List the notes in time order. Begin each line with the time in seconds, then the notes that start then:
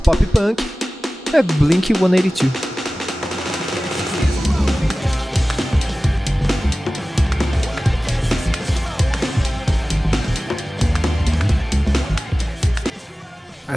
0.05 closed hi-hat
0.13 kick, snare, closed hi-hat, high bongo
0.36 open hi-hat
0.58 kick, snare, closed hi-hat
0.81 snare, open hi-hat
1.04 kick, snare, closed hi-hat
1.26 snare, open hi-hat
1.49 kick, snare, closed hi-hat
1.72 snare, open hi-hat
1.86 closed hi-hat
1.95 kick, snare, closed hi-hat
2.17 snare, open hi-hat
2.40 kick, snare, closed hi-hat
2.55 snare
2.63 snare, open hi-hat
2.77 snare
2.86 kick, snare, closed hi-hat
3.00 snare
3.08 snare, open hi-hat
3.23 snare, closed hi-hat, high bongo
3.31 kick, snare, closed hi-hat
3.38 snare
3.46 snare
3.50 snare
3.54 snare, open hi-hat
3.61 snare
3.68 snare, closed hi-hat
3.72 snare
3.77 kick, snare, closed hi-hat, high bongo
3.84 snare
3.91 snare
3.95 snare
3.99 snare, open hi-hat
4.07 snare
4.14 snare
4.18 snare
4.22 C#2, kick, closed hi-hat, crash
4.45 C#2, open hi-hat
4.59 C#2
4.68 snare, closed hi-hat
4.82 G#1
4.90 finger snap, open hi-hat
5.05 kick
5.13 closed hi-hat
5.36 kick, open hi-hat
5.50 finger snap, closed hi-hat
5.58 snare, closed hi-hat
5.73 C#2, kick
5.81 open hi-hat
6.04 F#1, kick, closed hi-hat
6.27 F#1, open hi-hat
6.41 F#1
6.49 snare, closed hi-hat
6.64 C#2
6.72 open hi-hat
6.86 high bongo
6.95 closed hi-hat
7.18 C#2, kick, open hi-hat
7.32 finger snap, closed hi-hat
7.40 snare, closed hi-hat, high bongo
7.55 kick
7.63 open hi-hat
7.77 finger snap
7.86 D#1, kick, closed hi-hat
8.08 D#1, open hi-hat
8.23 D#1
8.31 snare, closed hi-hat
8.46 A1
8.54 finger snap, open hi-hat
8.68 kick
8.77 closed hi-hat
8.99 kick, open hi-hat
9.14 finger snap, closed hi-hat
9.22 snare, closed hi-hat
9.36 D#1, kick
9.45 open hi-hat
9.68 G#1, kick, closed hi-hat
9.90 G#1, open hi-hat
10.05 G#1
10.13 snare, closed hi-hat
10.27 D#1
10.36 open hi-hat
10.50 high bongo
10.58 closed hi-hat
10.81 D#2, kick, open hi-hat
10.95 finger snap, closed hi-hat
11.04 snare, closed hi-hat, high bongo
11.18 kick
11.27 D#2, open hi-hat
11.41 G#2, finger snap, closed hi-hat
11.49 C#2, kick, closed hi-hat
11.72 C#2, open hi-hat
11.87 C#2
11.95 snare, closed hi-hat
12.09 G#1
12.18 finger snap, open hi-hat
12.32 kick
12.40 closed hi-hat
12.63 kick, open hi-hat
12.77 finger snap, closed hi-hat
12.86 snare, closed hi-hat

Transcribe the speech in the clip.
pop punk é Blink 182. A